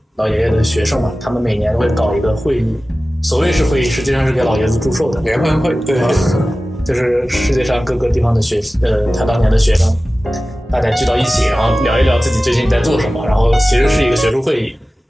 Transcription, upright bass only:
0.29 0.90 D#2 medium
0.94 1.56 A#1 medium
1.60 2.09 D#2 medium
2.12 muted upright bass stroke soft
2.25 2.86 A#1 medium
2.89 3.51 D#2 medium
3.55 4.04 A#1 medium
4.07 4.19 D2 medium
4.19 4.81 D#2 medium
4.84 5.15 F#2 medium
5.17 5.47 F2 medium
5.50 6.12 A#2 medium
6.15 6.77 F#2 medium
6.79 7.20 D#2 medium
7.23 7.33 F2 medium
7.33 7.44 C#2 medium
7.44 8.06 A#1 medium
8.10 8.59 D#2 medium
8.62 muted upright bass stroke soft
8.74 9.23 A#1 medium
9.27 muted upright bass stroke soft
9.40 9.70 F#1 medium
9.73 10.03 E2 medium
10.05 10.54 A#1 medium
10.57 muted upright bass stroke soft
10.69 11.00 D#2 medium
11.02 11.33 D2 medium
11.34 11.96 A#1 medium
12.00 12.49 D#2 medium
12.52 12.63 C#2 medium
12.64 13.26 A#1 medium
13.28 13.91 F#1 medium
13.95 14.31 A#1 medium

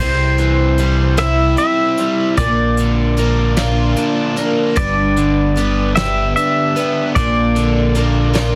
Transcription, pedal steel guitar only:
0.00 1.18 C5 medium
1.19 1.57 E5 loud
1.58 2.34 E5 medium
2.38 4.33 D5 medium
4.77 5.95 D5 medium
5.96 6.35 E5 loud
6.36 7.15 E5 loud
7.15 8.55 D5 medium

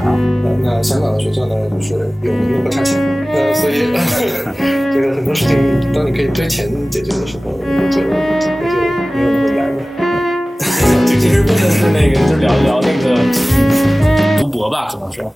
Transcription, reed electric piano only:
0.01 5.37 D#3 medium
0.01 5.37 G#3 medium
0.01 5.38 B3 medium
0.01 5.38 F#4 medium
5.41 10.77 C#3 medium
5.41 10.77 G#3 medium
5.41 10.78 A#3 medium
5.41 10.78 F4 medium
10.80 11.75 F#3 loud
10.80 11.76 B3 medium
10.80 11.76 D#4 medium
10.80 11.77 G#4 loud
11.82 12.12 F#3 medium
11.82 12.12 B3 medium
11.82 12.12 D#4 medium
11.82 12.12 G#4 medium
12.15 12.45 F#3 medium
12.15 12.45 B3 medium
12.15 12.46 D#4 medium
12.15 12.46 G#4 medium
12.48 14.42 F#3 medium
12.48 14.42 B3 medium
12.48 14.42 D#4 medium
12.48 14.42 G#4 medium

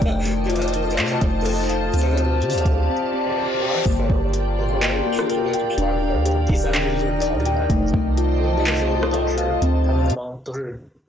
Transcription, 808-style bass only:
0.02 0.99 F1 loud
0.98 1.21 C3 loud
1.22 1.91 F1 loud
1.94 2.43 D2 loud
2.42 2.55 D3 loud
2.54 2.65 D2 loud
2.65 2.89 D2 loud
3.86 4.09 G1 loud
4.10 5.02 G1 loud
5.78 6.15 D#1 loud
6.14 6.48 D#2 loud
6.49 7.35 D#1 loud
7.34 7.68 D#2 loud
7.70 7.93 F1 loud
7.94 9.58 C2 loud
9.62 10.11 D2 loud
10.10 10.16 D3 loud

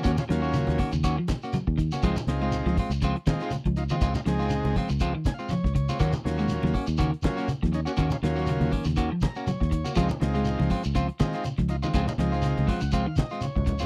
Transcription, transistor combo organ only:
0.05 0.12 C#4 medium
0.05 0.12 F#4 medium
0.19 0.24 C#4 medium
0.19 0.25 F4 medium
0.30 0.79 F#3 medium
0.30 0.79 A#3 medium
0.30 0.79 C#4 medium
0.30 0.79 F4 loud
2.03 2.17 G#3 medium
2.03 2.17 C4 medium
2.03 2.17 D#4 medium
2.03 2.17 F4 loud
2.28 2.77 G#3 medium
2.28 2.77 C4 medium
2.28 2.77 D#4 medium
2.28 2.77 F4 medium
3.28 3.52 G#3 medium
3.28 3.52 C4 medium
3.28 3.52 D#4 medium
3.28 3.52 F4 loud
3.77 3.83 D#4 medium
3.77 3.84 F4 medium
3.91 3.96 D#4 medium
3.91 3.96 F4 medium
4.02 4.08 D#4 medium
4.02 4.09 G#4 medium
4.15 4.21 D#4 medium
4.15 4.21 F4 medium
4.27 4.76 G#3 medium
4.27 4.76 C4 medium
4.27 4.76 D#4 medium
4.27 4.76 G#4 loud
5.26 5.33 G#5 medium
5.34 5.49 F5 medium
5.51 5.73 C#5 medium
5.75 5.98 C#5 medium
6.01 6.14 F#3 medium
6.01 6.14 A#3 medium
6.01 6.14 C#4 medium
6.01 6.14 F4 loud
6.25 6.74 F#3 medium
6.25 6.74 A#3 medium
6.25 6.74 C#4 medium
6.25 6.74 F4 medium
7.25 7.49 F#3 medium
7.25 7.49 A#3 medium
7.25 7.49 C#4 medium
7.25 7.49 F4 medium
7.74 7.80 C#4 medium
7.74 7.81 D#4 medium
7.87 7.92 C#4 medium
7.87 7.93 F#4 medium
7.99 8.05 C#4 medium
7.99 8.06 F4 medium
8.12 8.17 C#4 medium
8.12 8.18 F4 loud
8.23 8.72 F#3 medium
8.23 8.72 A#3 medium
8.23 8.72 C#4 medium
8.23 8.72 F4 loud
9.22 9.45 A#5 medium
9.47 9.93 C#5 medium
9.97 10.10 G#3 medium
9.97 10.10 C4 medium
9.97 10.10 D#4 medium
9.97 10.10 F4 loud
10.21 10.70 G#3 medium
10.21 10.70 C4 medium
10.21 10.70 D#4 medium
10.21 10.70 F4 medium
11.20 11.44 G#3 medium
11.20 11.44 C4 medium
11.20 11.44 D#4 medium
11.20 11.45 F4 medium
11.69 11.76 D#4 medium
11.69 11.77 F4 medium
11.83 11.89 D#4 medium
11.83 11.89 F4 medium
11.95 12.01 D#4 medium
11.95 12.01 G#4 medium
12.07 12.13 D#4 medium
12.07 12.13 F4 medium
12.19 12.68 G#3 medium
12.19 12.68 C4 medium
12.19 12.68 D#4 medium
12.19 12.68 F4 medium
12.68 12.91 F#5 medium
12.94 13.16 F5 medium
13.18 13.41 D#5 medium
13.42 13.86 C#5 medium

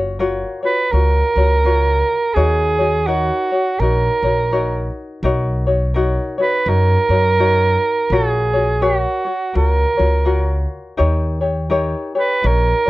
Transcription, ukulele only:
0.00 0.18 F4 soft
0.00 0.19 F#4 soft
0.00 0.19 C#5 medium
0.19 0.63 F4 medium
0.19 0.63 F#4 medium
0.19 0.63 A#4 medium
0.19 0.61 C#5 medium
0.63 0.92 F4 soft
0.63 0.92 F#4 soft
0.63 0.92 C#5 soft
0.91 1.36 F4 medium
0.91 1.37 F#4 medium
0.91 1.35 A#4 soft
0.91 1.36 C#5 medium
1.37 1.64 F4 soft
1.37 1.63 F#4 soft
1.37 1.65 C#5 soft
1.64 2.36 F4 medium
1.64 2.36 F#4 medium
1.64 2.35 A#4 medium
1.64 2.36 C#5 medium
2.36 2.79 D#4 medium
2.36 2.78 F#4 medium
2.36 2.79 A#4 medium
2.36 2.77 C#5 medium
2.78 3.07 D#4 soft
2.78 3.07 F#4 soft
2.78 3.07 C#5 soft
3.07 3.52 D#4 medium
3.07 3.52 F#4 medium
3.07 3.51 A#4 medium
3.07 3.50 C#5 medium
3.52 3.80 D#4 soft
3.52 3.81 F#4 soft
3.52 3.80 C#5 soft
3.81 4.24 D#4 medium
3.81 4.24 F#4 medium
3.81 4.24 A#4 medium
3.81 4.23 C#5 medium
4.24 4.51 D#4 soft
4.24 4.51 F#4 soft
4.24 4.51 C#5 soft
4.51 5.24 D#4 medium
4.51 5.24 F#4 medium
4.51 5.23 A#4 medium
4.51 5.25 C#5 medium
5.24 5.67 D#4 medium
5.24 5.66 F#4 medium
5.24 5.67 A#4 medium
5.24 5.66 C#5 medium
5.67 5.95 D#4 soft
5.67 5.95 F#4 soft
5.67 5.95 C#5 medium
5.94 6.39 D#4 medium
5.94 6.38 F#4 medium
5.94 6.38 A#4 medium
5.94 6.37 C#5 medium
6.38 6.67 D#4 soft
6.38 6.66 F#4 soft
6.38 6.67 C#5 soft
6.66 7.11 D#4 medium
6.66 7.10 F#4 medium
6.66 7.10 A#4 soft
6.66 7.09 C#5 medium
7.10 7.39 D#4 soft
7.10 7.38 F#4 soft
7.10 7.39 C#5 soft
7.39 8.12 D#4 medium
7.39 8.12 F#4 medium
7.39 8.11 A#4 medium
7.39 8.12 C#5 medium
8.12 8.55 F4 medium
8.12 8.54 F#4 medium
8.12 8.55 A#4 medium
8.12 8.52 C#5 medium
8.53 8.82 F4 soft
8.53 8.81 F#4 soft
8.53 8.81 C#5 soft
8.81 9.25 F#4 medium
8.81 9.26 A#4 medium
8.81 9.23 C#5 medium
9.25 9.53 F#4 soft
9.25 9.53 C#5 soft
9.54 9.98 F4 medium
9.54 9.97 F#4 medium
9.54 9.98 A#4 soft
9.54 9.96 C#5 soft
9.97 10.25 F4 soft
9.97 10.24 F#4 soft
9.97 10.25 C#5 soft
10.25 10.97 F4 medium
10.25 10.97 F#4 medium
10.25 10.97 A#4 medium
10.25 10.98 C#5 medium
10.97 11.41 D#4 medium
10.97 11.40 G4 medium
10.97 11.42 A#4 medium
10.97 11.40 C#5 medium
11.41 11.69 D#4 soft
11.41 11.69 G4 soft
11.41 11.70 C#5 soft
11.70 12.14 D#4 medium
11.70 12.14 G4 medium
11.70 12.14 A#4 medium
11.70 12.14 C#5 medium
12.15 12.42 D#4 soft
12.15 12.43 G4 soft
12.15 12.43 C#5 soft
12.42 12.87 D#4 soft
12.42 12.86 G4 soft
12.42 12.86 A#4 soft
12.42 12.84 C#5 medium
12.86 12.90 C#5 soft

